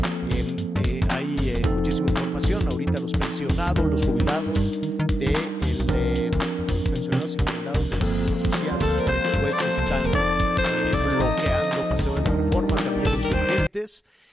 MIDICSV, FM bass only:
0, 0, Header, 1, 2, 480
1, 0, Start_track
1, 0, Key_signature, -2, "minor"
1, 0, Tempo, 530973
1, 1483, Time_signature, 4, 2, 24, 8
1, 12356, End_track
2, 0, Start_track
2, 0, Title_t, "FM bass"
2, 0, Program_c, 0, 39
2, 205, Note_on_c, 0, 36, 49
2, 237, Note_off_c, 0, 36, 0
2, 285, Note_on_c, 0, 36, 77
2, 397, Note_off_c, 0, 36, 0
2, 525, Note_on_c, 0, 43, 46
2, 587, Note_off_c, 0, 43, 0
2, 684, Note_on_c, 0, 43, 102
2, 741, Note_off_c, 0, 43, 0
2, 920, Note_on_c, 0, 31, 99
2, 979, Note_off_c, 0, 31, 0
2, 1245, Note_on_c, 0, 31, 97
2, 1357, Note_off_c, 0, 31, 0
2, 1395, Note_on_c, 0, 28, 87
2, 1456, Note_off_c, 0, 28, 0
2, 1483, Note_on_c, 0, 29, 101
2, 1767, Note_off_c, 0, 29, 0
2, 1879, Note_on_c, 0, 31, 87
2, 1939, Note_off_c, 0, 31, 0
2, 2116, Note_on_c, 0, 33, 51
2, 2150, Note_off_c, 0, 33, 0
2, 2205, Note_on_c, 0, 33, 88
2, 2317, Note_off_c, 0, 33, 0
2, 2437, Note_on_c, 0, 41, 50
2, 2502, Note_off_c, 0, 41, 0
2, 2596, Note_on_c, 0, 41, 92
2, 2656, Note_off_c, 0, 41, 0
2, 2840, Note_on_c, 0, 29, 91
2, 2899, Note_off_c, 0, 29, 0
2, 3161, Note_on_c, 0, 29, 89
2, 3274, Note_off_c, 0, 29, 0
2, 3316, Note_on_c, 0, 38, 97
2, 3377, Note_off_c, 0, 38, 0
2, 3401, Note_on_c, 0, 39, 109
2, 3686, Note_off_c, 0, 39, 0
2, 3797, Note_on_c, 0, 41, 86
2, 3857, Note_off_c, 0, 41, 0
2, 4036, Note_on_c, 0, 43, 48
2, 4070, Note_off_c, 0, 43, 0
2, 4124, Note_on_c, 0, 43, 85
2, 4236, Note_off_c, 0, 43, 0
2, 4363, Note_on_c, 0, 51, 50
2, 4426, Note_off_c, 0, 51, 0
2, 4515, Note_on_c, 0, 51, 96
2, 4576, Note_off_c, 0, 51, 0
2, 4762, Note_on_c, 0, 39, 86
2, 4820, Note_off_c, 0, 39, 0
2, 5080, Note_on_c, 0, 39, 94
2, 5194, Note_off_c, 0, 39, 0
2, 5240, Note_on_c, 0, 35, 83
2, 5299, Note_off_c, 0, 35, 0
2, 5321, Note_on_c, 0, 36, 101
2, 5606, Note_off_c, 0, 36, 0
2, 5720, Note_on_c, 0, 38, 93
2, 5779, Note_off_c, 0, 38, 0
2, 5957, Note_on_c, 0, 41, 50
2, 5991, Note_off_c, 0, 41, 0
2, 6048, Note_on_c, 0, 41, 83
2, 6159, Note_off_c, 0, 41, 0
2, 6285, Note_on_c, 0, 48, 46
2, 6347, Note_off_c, 0, 48, 0
2, 6437, Note_on_c, 0, 48, 92
2, 6498, Note_off_c, 0, 48, 0
2, 6682, Note_on_c, 0, 36, 91
2, 6741, Note_off_c, 0, 36, 0
2, 7003, Note_on_c, 0, 36, 101
2, 7115, Note_off_c, 0, 36, 0
2, 7159, Note_on_c, 0, 30, 87
2, 7219, Note_off_c, 0, 30, 0
2, 7241, Note_on_c, 0, 31, 103
2, 7526, Note_off_c, 0, 31, 0
2, 7880, Note_on_c, 0, 38, 51
2, 7913, Note_off_c, 0, 38, 0
2, 7963, Note_on_c, 0, 38, 93
2, 8135, Note_off_c, 0, 38, 0
2, 8200, Note_on_c, 0, 36, 99
2, 8313, Note_off_c, 0, 36, 0
2, 8442, Note_on_c, 0, 43, 101
2, 8555, Note_off_c, 0, 43, 0
2, 8839, Note_on_c, 0, 36, 95
2, 8899, Note_off_c, 0, 36, 0
2, 8921, Note_on_c, 0, 27, 84
2, 9034, Note_off_c, 0, 27, 0
2, 9078, Note_on_c, 0, 28, 86
2, 9138, Note_off_c, 0, 28, 0
2, 9161, Note_on_c, 0, 29, 93
2, 9446, Note_off_c, 0, 29, 0
2, 9802, Note_on_c, 0, 36, 49
2, 9835, Note_off_c, 0, 36, 0
2, 9883, Note_on_c, 0, 36, 88
2, 10055, Note_off_c, 0, 36, 0
2, 10125, Note_on_c, 0, 33, 104
2, 10237, Note_off_c, 0, 33, 0
2, 10363, Note_on_c, 0, 41, 99
2, 10475, Note_off_c, 0, 41, 0
2, 10765, Note_on_c, 0, 36, 90
2, 10822, Note_off_c, 0, 36, 0
2, 10840, Note_on_c, 0, 37, 95
2, 10954, Note_off_c, 0, 37, 0
2, 10996, Note_on_c, 0, 38, 91
2, 11056, Note_off_c, 0, 38, 0
2, 11082, Note_on_c, 0, 39, 107
2, 11366, Note_off_c, 0, 39, 0
2, 11715, Note_on_c, 0, 34, 50
2, 11749, Note_off_c, 0, 34, 0
2, 11801, Note_on_c, 0, 34, 82
2, 11973, Note_off_c, 0, 34, 0
2, 12038, Note_on_c, 0, 39, 97
2, 12153, Note_off_c, 0, 39, 0
2, 12280, Note_on_c, 0, 51, 103
2, 12356, Note_off_c, 0, 51, 0
2, 12356, End_track
0, 0, End_of_file